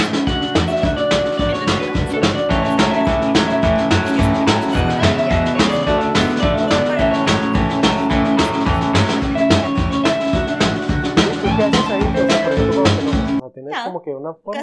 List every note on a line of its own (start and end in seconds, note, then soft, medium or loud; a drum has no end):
0.00 0.12 A2 medium
0.00 0.13 E3 medium
0.00 0.13 A3 medium
0.00 0.13 C#4 medium
0.00 0.11 E4 medium
0.13 0.26 A3 soft
0.13 0.27 C#4 medium
0.13 0.27 E4 medium
0.13 muted upright bass stroke soft
0.13 snare medium
0.26 0.40 F#2 medium
0.26 0.41 D3 medium
0.26 0.41 A3 medium
0.26 0.39 D4 medium
0.26 0.37 F#4 loud
0.26 0.67 F#5 loud
0.26 kick loud
0.26 snare soft
0.39 0.53 A3 soft
0.39 0.54 D4 medium
0.39 0.54 F#4 medium
0.39 muted upright bass stroke soft
0.39 snare soft
0.53 0.68 E2 loud
0.53 0.68 D3 medium
0.53 0.69 A3 medium
0.53 0.68 D4 medium
0.53 0.66 F#4 medium
0.53 snare loud
0.53 hi-hat pedal medium
0.67 0.82 A3 soft
0.67 0.82 D4 soft
0.67 0.82 F#4 medium
0.67 0.80 E5 medium
0.67 snare soft
0.76 snare soft
0.82 0.96 D2 medium
0.82 0.96 D3 medium
0.82 0.97 A3 medium
0.82 0.97 D4 medium
0.82 0.95 F#4 medium
0.82 0.87 E5 loud
0.82 kick loud
0.82 snare soft
0.96 1.10 A3 soft
0.96 1.10 D4 medium
0.96 1.10 F#4 medium
0.96 1.36 D5 medium
0.96 muted upright bass stroke medium
0.96 snare soft
1.10 1.24 B1 loud
1.10 1.24 D3 medium
1.10 1.25 A3 medium
1.10 1.23 D4 medium
1.10 1.22 F#4 medium
1.10 snare loud
1.10 hi-hat pedal medium
1.23 1.38 A3 soft
1.23 1.38 D4 soft
1.23 1.38 F#4 medium
1.23 muted upright bass stroke medium
1.23 snare soft
1.32 snare soft
1.38 1.52 A1 medium
1.38 1.52 D3 medium
1.38 1.53 A3 medium
1.38 1.52 D4 medium
1.38 1.51 F#4 medium
1.38 1.52 D5 medium
1.38 kick loud
1.38 snare soft
1.52 1.65 A3 medium
1.52 1.66 D4 medium
1.52 1.66 F#4 medium
1.52 1.81 C#5 loud
1.52 snare soft
1.65 1.79 G1 medium
1.65 1.80 D3 medium
1.65 1.80 A3 medium
1.65 1.80 D4 medium
1.65 1.77 F#4 medium
1.65 snare loud
1.65 hi-hat pedal medium
1.79 1.92 A3 soft
1.79 1.93 D4 soft
1.79 1.94 F#4 medium
1.79 2.13 B4 medium
1.79 snare soft
1.93 2.08 F#1 medium
1.93 2.08 D3 medium
1.93 2.08 A3 medium
1.93 2.08 D4 medium
1.93 2.06 F#4 medium
1.93 kick loud
1.93 snare soft
2.08 2.22 A3 soft
2.08 2.23 D4 soft
2.08 2.22 F#4 medium
2.08 muted upright bass stroke medium
2.08 snare soft
2.14 2.18 A4 medium
2.22 2.35 G1 medium
2.22 2.36 D3 medium
2.22 2.37 A3 medium
2.22 2.35 D4 medium
2.22 2.34 F#4 medium
2.22 2.27 C#5 loud
2.22 snare loud
2.22 hi-hat pedal medium
2.35 2.50 A3 soft
2.35 2.51 D4 medium
2.35 2.50 F#4 medium
2.35 2.50 D5 medium
2.35 muted upright bass stroke medium
2.35 snare soft
2.50 2.63 A1 medium
2.50 2.64 A2 medium
2.50 2.64 E3 medium
2.50 2.65 A3 medium
2.50 2.64 C#4 medium
2.50 2.62 E4 loud
2.50 2.91 C#5 medium
2.50 kick loud
2.50 snare soft
2.63 2.77 A3 soft
2.63 2.78 C#4 medium
2.63 2.78 E4 medium
2.63 muted upright bass stroke medium
2.63 snare soft
2.77 2.91 B1 loud
2.77 3.03 A2 medium
2.77 2.92 E3 medium
2.77 3.04 F#3 loud
2.77 2.92 A3 medium
2.77 2.93 C#4 medium
2.77 2.91 E4 medium
2.77 snare loud
2.77 hi-hat pedal medium
2.91 3.06 A3 soft
2.91 3.06 C#4 soft
2.91 3.06 E4 medium
2.91 3.31 E5 medium
2.91 muted upright bass stroke medium
2.91 snare soft
3.06 3.19 C#2 medium
3.06 3.20 A2 medium
3.06 3.21 E3 medium
3.06 3.21 A3 medium
3.06 3.19 C#4 medium
3.06 3.18 E4 medium
3.06 kick loud
3.06 snare soft
3.19 3.33 A3 soft
3.19 3.34 C#4 medium
3.19 3.34 E4 medium
3.19 muted upright bass stroke medium
3.19 snare soft
3.34 3.48 D2 medium
3.34 3.60 A2 medium
3.34 3.48 E3 medium
3.34 3.60 F#3 loud
3.34 3.48 A3 medium
3.34 3.48 C#4 medium
3.34 3.47 E4 medium
3.34 snare loud
3.34 hi-hat pedal medium
3.48 3.62 A3 soft
3.48 3.62 C#4 medium
3.48 3.62 E4 medium
3.48 3.87 E5 medium
3.48 snare soft
3.62 3.75 E2 medium
3.62 3.76 A2 loud
3.62 3.76 E3 medium
3.62 3.77 A3 medium
3.62 3.76 C#4 medium
3.62 3.74 E4 loud
3.62 kick loud
3.62 snare soft
3.76 3.90 A3 soft
3.76 3.91 C#4 medium
3.76 3.90 E4 medium
3.76 muted upright bass stroke medium
3.76 snare soft
3.90 4.04 F#2 medium
3.90 4.16 A2 medium
3.90 4.04 E3 medium
3.90 4.16 F#3 loud
3.90 4.05 A3 medium
3.90 4.05 C#4 medium
3.90 4.04 E4 medium
3.90 snare loud
3.90 hi-hat pedal medium
4.04 4.19 A3 medium
4.04 4.19 C#4 medium
4.04 4.19 E4 medium
4.04 muted upright bass stroke medium
4.04 snare soft
4.13 snare soft
4.19 4.32 G2 medium
4.19 4.33 A2 loud
4.19 4.33 E3 loud
4.19 4.33 A3 medium
4.19 4.32 C#4 medium
4.19 4.31 E4 loud
4.19 kick loud
4.19 snare soft
4.32 4.47 A3 medium
4.32 4.47 C#4 medium
4.32 4.46 E4 medium
4.32 muted upright bass stroke medium
4.32 snare soft
4.46 4.59 A2 medium
4.46 4.72 A2 medium
4.46 4.61 E3 medium
4.46 4.72 F#3 loud
4.46 4.60 C#4 medium
4.46 4.59 E4 medium
4.46 snare loud
4.46 hi-hat pedal medium
4.60 4.74 A3 soft
4.60 4.74 C#4 medium
4.60 4.74 E4 medium
4.60 muted upright bass stroke medium
4.60 snare soft
4.68 snare soft
4.73 4.88 E2 medium
4.73 4.87 E2 medium
4.73 4.88 B2 medium
4.73 4.88 E3 medium
4.73 4.88 G#3 medium
4.73 4.87 B3 loud
4.73 4.86 E4 medium
4.73 5.00 F#5 loud
4.73 kick loud
4.73 snare soft
4.87 5.00 E3 soft
4.87 5.01 G#3 soft
4.87 5.02 B3 medium
4.87 5.02 E4 medium
4.87 muted upright bass stroke medium
4.87 snare soft
5.00 5.27 E2 medium
5.00 5.15 F#2 loud
5.00 5.27 C#3 loud
5.00 5.15 E3 medium
5.00 5.15 G#3 medium
5.00 5.15 B3 medium
5.00 5.13 E4 medium
5.00 5.13 E5 loud
5.00 snare loud
5.00 hi-hat pedal medium
5.14 5.29 E3 soft
5.14 5.29 G#3 soft
5.14 5.29 B3 medium
5.14 5.29 E4 soft
5.14 5.55 E5 loud
5.14 muted upright bass stroke medium
5.14 snare soft
5.29 5.43 E2 medium
5.29 5.44 B2 medium
5.29 5.44 E3 medium
5.29 5.44 G#3 medium
5.29 5.43 B3 medium
5.29 5.42 E4 loud
5.29 kick loud
5.29 snare soft
5.44 5.56 E3 soft
5.44 5.57 G#3 soft
5.44 5.58 B3 medium
5.44 5.58 E4 medium
5.44 snare soft
5.55 5.72 C#2 medium
5.55 5.83 E2 medium
5.55 5.84 C#3 loud
5.55 5.72 E3 medium
5.55 5.72 G#3 medium
5.55 5.71 B3 medium
5.55 5.69 C#5 medium
5.55 snare loud
5.55 hi-hat pedal medium
5.69 5.86 B3 medium
5.69 5.86 E4 medium
5.69 5.81 D5 medium
5.69 muted upright bass stroke medium
5.73 5.86 E3 soft
5.73 5.86 G#3 soft
5.73 snare soft
5.80 5.98 D5 medium
5.80 snare soft
5.86 5.99 D2 medium
5.86 6.00 D3 medium
5.86 6.00 A3 medium
5.86 6.01 D4 medium
5.86 6.00 F#4 loud
5.86 kick loud
5.86 snare soft
5.98 6.15 F#4 medium
5.98 6.40 E5 medium
5.98 muted upright bass stroke medium
5.98 snare soft
6.03 6.13 A3 soft
6.03 6.14 D4 medium
6.14 6.28 F#1 loud
6.14 6.28 D3 medium
6.14 6.28 A3 medium
6.14 6.40 B3 loud
6.14 6.29 D4 medium
6.14 6.27 F#4 medium
6.14 snare loud
6.14 hi-hat pedal medium
6.28 6.41 A3 soft
6.28 6.42 D4 soft
6.28 6.42 F#4 medium
6.28 snare soft
6.36 snare soft
6.40 6.56 A1 medium
6.40 6.56 D3 medium
6.40 6.56 A3 medium
6.40 6.56 D4 medium
6.40 6.55 F#4 medium
6.40 6.54 D5 loud
6.40 kick loud
6.40 snare soft
6.54 6.71 D4 medium
6.54 6.70 F#4 medium
6.54 6.67 E5 medium
6.54 muted upright bass stroke medium
6.54 snare soft
6.59 6.70 A3 soft
6.68 6.83 F#1 medium
6.68 6.84 D3 medium
6.68 6.85 A3 medium
6.68 6.96 B3 medium
6.68 6.96 D5 loud
6.68 snare loud
6.68 hi-hat pedal loud
6.72 6.84 D4 medium
6.72 6.83 F#4 medium
6.84 6.98 A3 soft
6.84 6.99 D4 medium
6.84 6.98 F#4 medium
6.84 muted upright bass stroke medium
6.84 snare soft
6.97 7.11 A1 medium
6.97 7.12 A2 medium
6.97 7.12 E3 medium
6.97 7.13 A3 loud
6.97 7.11 C#4 loud
6.97 7.10 E4 medium
6.97 7.11 E5 loud
6.97 kick loud
6.97 snare soft
7.11 7.25 A3 soft
7.11 7.26 C#4 medium
7.11 7.26 E4 medium
7.11 7.24 C#5 medium
7.11 snare soft
7.25 7.39 G1 medium
7.25 7.51 A2 medium
7.25 7.39 E3 medium
7.25 7.52 F#3 medium
7.25 7.40 A3 medium
7.25 7.39 C#4 medium
7.25 7.38 E4 medium
7.25 8.06 C#5 medium
7.25 snare loud
7.25 hi-hat pedal medium
7.39 7.54 A3 soft
7.39 7.54 C#4 medium
7.39 7.53 E4 medium
7.39 muted upright bass stroke medium
7.39 snare soft
7.53 7.68 A1 medium
7.53 7.68 A2 medium
7.53 7.68 E3 medium
7.53 7.68 A3 medium
7.53 7.68 C#4 loud
7.53 7.67 E4 loud
7.53 kick loud
7.53 snare soft
7.68 7.82 A3 medium
7.68 7.82 C#4 medium
7.68 7.82 E4 medium
7.68 muted upright bass stroke medium
7.68 snare soft
7.82 7.96 B1 medium
7.82 8.07 A2 medium
7.82 7.96 E3 medium
7.82 8.08 F#3 medium
7.82 7.96 A3 medium
7.82 7.96 C#4 medium
7.82 7.95 E4 medium
7.82 snare loud
7.82 hi-hat pedal medium
7.96 8.09 A3 soft
7.96 8.09 C#4 medium
7.96 8.10 E4 medium
7.96 muted upright bass stroke medium
7.96 snare soft
8.09 8.24 C#2 medium
8.09 8.23 A2 loud
8.09 8.24 E3 loud
8.09 8.24 A3 loud
8.09 8.24 C#4 loud
8.09 8.22 E4 loud
8.09 kick loud
8.09 snare soft
8.23 8.37 A3 medium
8.23 8.38 C#4 medium
8.23 8.37 E4 medium
8.23 snare soft
8.37 8.52 D2 medium
8.37 8.63 A2 medium
8.37 8.52 E3 medium
8.37 8.63 F#3 medium
8.37 8.52 A3 medium
8.37 8.53 C#4 medium
8.37 8.51 E4 medium
8.37 snare loud
8.37 hi-hat pedal loud
8.52 8.65 A3 medium
8.52 8.65 C#4 medium
8.52 8.66 E4 medium
8.52 muted upright bass stroke medium
8.52 snare soft
8.60 snare soft
8.65 8.80 E2 medium
8.65 8.79 A2 medium
8.65 8.80 E3 loud
8.65 8.80 A3 loud
8.65 8.80 C#4 medium
8.65 8.78 E4 loud
8.65 kick loud
8.65 snare soft
8.80 8.95 A3 medium
8.80 8.95 C#4 medium
8.80 8.94 E4 medium
8.80 muted upright bass stroke medium
8.80 snare soft
8.93 9.07 G2 medium
8.93 9.19 A2 medium
8.93 9.08 E3 medium
8.93 9.19 F#3 loud
8.93 9.09 A3 medium
8.93 9.07 C#4 medium
8.93 snare loud
8.93 hi-hat pedal medium
8.98 9.06 E4 medium
9.07 9.20 A3 medium
9.07 9.21 C#4 medium
9.07 9.21 E4 medium
9.07 snare medium
9.21 9.35 A2 medium
9.21 9.35 E3 loud
9.21 9.35 A3 medium
9.21 9.35 C#4 medium
9.21 9.33 E4 loud
9.21 kick loud
9.21 snare soft
9.34 9.48 A3 soft
9.34 9.49 C#4 medium
9.34 9.49 E4 medium
9.34 9.62 E5 loud
9.34 muted upright bass stroke soft
9.34 snare soft
9.49 9.63 F#2 medium
9.49 9.63 E3 medium
9.49 9.63 A3 medium
9.49 9.62 C#4 medium
9.49 snare loud
9.49 hi-hat pedal medium
9.61 9.75 A3 soft
9.61 9.75 C#4 medium
9.61 9.76 E4 medium
9.61 9.90 C#5 medium
9.61 snare soft
9.75 9.90 E2 medium
9.75 9.90 A2 medium
9.75 9.90 E3 medium
9.75 9.90 A3 medium
9.75 9.90 C#4 medium
9.75 9.88 E4 loud
9.75 kick loud
9.75 snare soft
9.89 10.04 A3 soft
9.89 10.05 C#4 medium
9.89 10.04 E4 medium
9.89 10.03 C#5 medium
9.89 muted upright bass stroke medium
9.89 snare soft
10.04 10.18 C#2 medium
10.04 10.19 E3 medium
10.04 10.19 A3 medium
10.04 10.19 C#4 medium
10.04 10.86 E5 loud
10.04 snare loud
10.04 hi-hat pedal medium
10.19 10.32 A3 soft
10.19 10.33 C#4 medium
10.19 10.33 E4 medium
10.19 muted upright bass stroke soft
10.19 snare soft
10.27 snare soft
10.32 10.46 D2 medium
10.32 10.47 D3 medium
10.32 10.47 A3 medium
10.32 10.47 D4 loud
10.32 10.45 F#4 loud
10.32 kick loud
10.32 snare soft
10.46 10.60 A3 medium
10.46 10.60 D4 medium
10.46 10.61 F#4 medium
10.46 muted upright bass stroke medium
10.46 snare soft
10.59 10.74 A1 loud
10.59 10.74 D3 medium
10.59 10.75 A3 medium
10.59 10.74 D4 medium
10.59 10.72 F#4 medium
10.59 snare loud
10.59 hi-hat pedal medium
10.74 10.87 A3 medium
10.74 10.88 D4 medium
10.74 10.88 F#4 medium
10.74 muted upright bass stroke medium
10.74 snare soft
10.82 snare soft
10.88 11.01 C#2 medium
10.88 11.02 D3 medium
10.88 11.03 A3 loud
10.88 11.02 D4 loud
10.88 11.01 F#4 loud
10.88 kick loud
10.88 snare soft
11.02 11.16 A3 soft
11.02 11.17 D4 medium
11.02 11.16 F#4 medium
11.02 muted upright bass stroke medium
11.02 snare soft
11.16 11.30 D2 loud
11.16 11.30 D3 medium
11.16 11.31 A3 medium
11.16 11.30 D4 medium
11.16 11.28 F#4 medium
11.16 snare loud
11.16 hi-hat pedal medium
11.29 11.45 A3 medium
11.29 11.45 D4 medium
11.29 11.44 F#4 medium
11.29 muted upright bass stroke medium
11.29 snare soft
11.39 snare soft
11.44 11.58 A1 medium
11.44 11.59 A2 medium
11.44 11.59 E3 medium
11.44 11.59 A3 medium
11.44 11.59 C#4 medium
11.44 11.57 E4 medium
11.44 11.72 A5 loud
11.44 kick loud
11.44 snare soft
11.58 11.72 A3 soft
11.58 11.73 C#4 medium
11.58 11.72 E4 medium
11.58 muted upright bass stroke medium
11.58 snare soft
11.72 11.86 C#2 loud
11.72 11.87 E3 medium
11.72 11.87 A3 medium
11.72 11.87 C#4 medium
11.72 11.85 E4 medium
11.72 11.86 C6 loud
11.72 snare loud
11.72 hi-hat pedal medium
11.86 11.99 A3 soft
11.86 12.00 C#4 medium
11.86 12.00 E4 medium
11.86 12.00 A5 medium
11.86 muted upright bass stroke medium
11.86 snare soft
11.99 12.14 D#2 medium
11.99 12.14 A2 medium
11.99 12.14 E3 medium
11.99 12.15 A3 medium
11.99 12.14 C#4 medium
11.99 12.12 E4 medium
11.99 12.14 G5 loud
11.99 kick loud
11.99 snare soft
12.13 12.28 A3 soft
12.13 12.28 C#4 medium
12.13 12.28 E4 medium
12.13 12.28 C5 medium
12.13 muted upright bass stroke medium
12.13 snare soft
12.28 12.42 E2 medium
12.28 12.42 E3 medium
12.28 12.43 A3 medium
12.28 12.42 C#4 medium
12.28 12.40 E4 medium
12.28 12.42 E5 loud
12.28 snare loud
12.28 hi-hat pedal medium
12.41 12.55 A3 soft
12.41 12.55 C#4 soft
12.41 12.56 E4 medium
12.41 12.56 C5 medium
12.41 muted upright bass stroke soft
12.41 snare soft
12.51 snare soft
12.55 12.70 A2 medium
12.55 12.70 E3 medium
12.55 12.70 A3 medium
12.55 12.69 C#4 loud
12.55 12.68 E4 medium
12.55 12.84 A4 loud
12.55 kick loud
12.55 snare soft
12.69 12.82 A3 soft
12.69 12.83 C#4 medium
12.69 12.84 E4 medium
12.69 snare soft
12.83 12.98 G2 loud
12.83 12.98 E3 medium
12.83 12.98 A3 medium
12.83 12.96 C#4 medium
12.83 12.95 E4 medium
12.83 snare loud
12.83 hi-hat pedal medium
12.96 13.11 A3 soft
12.96 13.11 C#4 medium
12.96 13.11 E4 medium
12.96 snare soft
13.06 snare soft
13.11 13.25 F#2 medium
13.11 13.26 A2 loud
13.11 13.26 E3 loud
13.11 13.25 A3 loud
13.11 13.24 C#4 loud
13.11 13.23 E4 loud
13.11 kick loud
13.11 snare soft
13.24 13.38 A3 medium
13.24 13.39 C#4 medium
13.24 13.39 E4 medium
13.24 muted upright bass stroke soft
13.24 snare soft